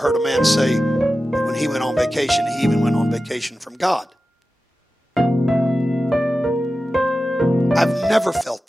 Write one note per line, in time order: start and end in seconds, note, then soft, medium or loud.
0.06 0.34 A#4 medium
0.32 0.39 B4 medium
0.38 2.61 A#2 medium
0.38 2.61 D#3 medium
0.38 2.62 G#3 medium
0.38 0.94 C5 medium
0.96 1.02 C5 medium
1.01 1.08 C#5 medium
1.33 1.94 C5 medium
1.97 2.04 D#5 medium
2.29 3.22 F5 loud
2.62 3.07 A#2 soft
2.62 3.08 D#3 soft
2.62 3.08 G#3 medium
5.17 7.40 C3 medium
5.17 7.40 F3 soft
5.17 7.41 A#3 medium
5.17 5.24 F5 loud
5.48 6.09 E5 medium
6.12 6.46 D5 medium
6.44 6.97 A#4 medium
6.94 7.42 C5 loud
7.39 7.86 C3 medium
7.39 7.86 F3 medium
7.39 7.86 A#3 medium
7.39 7.70 A#4 medium
7.71 8.05 D5 medium
8.03 8.37 E5 medium
8.35 8.41 F5 medium